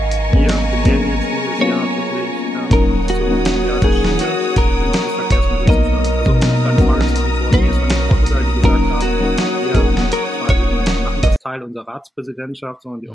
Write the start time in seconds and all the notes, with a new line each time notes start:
Already playing: G#1 A#4 D#5 G#5 A#5 C#6
0.11 closed hi-hat
0.31 G#1 F#3 A#3 B3 C#4, kick
0.36 G#4
0.49 snare, closed hi-hat
0.84 G#1 F#3 A#3 B3 C#4, kick, closed hi-hat
0.88 G#4
1.59 F#3 A#3 B3 C#4 C#5
1.63 F4
2.70 D#1 F#3 A#3 C#4 D#4 A#4 C#5 F#5 D#6, kick, closed hi-hat
2.74 A#4
3.08 F#4, closed hi-hat
3.29 F#3 A#3 C#4 D#4
3.33 A#4
3.45 snare, closed hi-hat
3.81 D#1 F#3 A#3 C#4 D#4 G#4, kick, closed hi-hat
3.85 A#4
4.04 snare
4.19 F#4, closed hi-hat
4.56 D#1 A#4, kick, closed hi-hat
4.93 snare, closed hi-hat
5.30 D#1 C#5, kick, closed hi-hat
5.66 B1 F#3 A#3 B3 D#4 A#4 D#5 A#5 D#6, kick, closed hi-hat
5.70 A#4
6.04 closed hi-hat
6.26 B2, kick
6.41 snare, closed hi-hat
6.77 B1 F#3 A#3 B3 C#4, kick, closed hi-hat
6.81 F#4
6.86 D#4
7.01 snare
7.16 closed hi-hat
7.51 B1 F#3 A#3 B3 D#4 C#5, kick, closed hi-hat
7.55 F#4
7.90 snare, closed hi-hat
8.11 B1, kick
8.26 closed hi-hat
8.62 D#1 F#3 A#3 C#4 D#4 A#4 C#5 F#5, kick, closed hi-hat
8.66 A#4
9.01 F#4, closed hi-hat
9.20 F#3 A#3 C#4 D#4
9.24 A#4
9.38 snare, closed hi-hat
9.73 D#1 F#3 A#3 C#4 D#4 G#4, kick, closed hi-hat
9.77 A#4
9.97 snare
10.12 A#4, closed hi-hat
10.49 D#1 C#5, kick, closed hi-hat
10.86 snare, closed hi-hat
11.23 D#1 D#5, kick, closed hi-hat